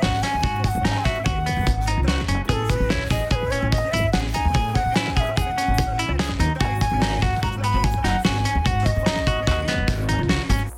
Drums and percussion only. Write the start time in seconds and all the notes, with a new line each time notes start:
0.02 snare, closed hi-hat
0.23 snare, closed hi-hat
0.43 kick, closed hi-hat
0.64 kick, closed hi-hat
0.85 snare, closed hi-hat
1.05 kick, snare, closed hi-hat
1.26 kick, closed hi-hat
1.46 closed hi-hat
1.67 kick, closed hi-hat
1.87 closed hi-hat
2.08 snare, closed hi-hat
2.28 closed hi-hat
2.49 kick, closed hi-hat
2.70 kick, closed hi-hat
2.90 snare, closed hi-hat
3.10 kick, snare, closed hi-hat
3.31 kick, closed hi-hat
3.52 closed hi-hat
3.72 kick, closed hi-hat
3.93 closed hi-hat
4.13 snare, closed hi-hat
4.34 closed hi-hat
4.54 kick, closed hi-hat
4.75 kick, closed hi-hat
4.96 snare, closed hi-hat
5.17 kick, closed hi-hat
5.37 kick, closed hi-hat
5.58 closed hi-hat
5.78 kick, closed hi-hat
5.99 closed hi-hat
6.19 snare, closed hi-hat
6.40 closed hi-hat
6.60 kick, closed hi-hat
6.81 kick, closed hi-hat
7.02 snare, closed hi-hat
7.22 kick, snare, closed hi-hat
7.43 kick, closed hi-hat
7.64 closed hi-hat
7.84 kick, closed hi-hat
8.05 snare, closed hi-hat
8.25 snare, closed hi-hat
8.45 closed hi-hat
8.66 kick, closed hi-hat
8.86 kick, closed hi-hat
9.06 snare, closed hi-hat
9.27 kick, closed hi-hat
9.47 kick, snare, closed hi-hat
9.68 snare, closed hi-hat
9.88 kick, snare, closed hi-hat
10.09 closed hi-hat
10.29 snare, closed hi-hat
10.50 closed hi-hat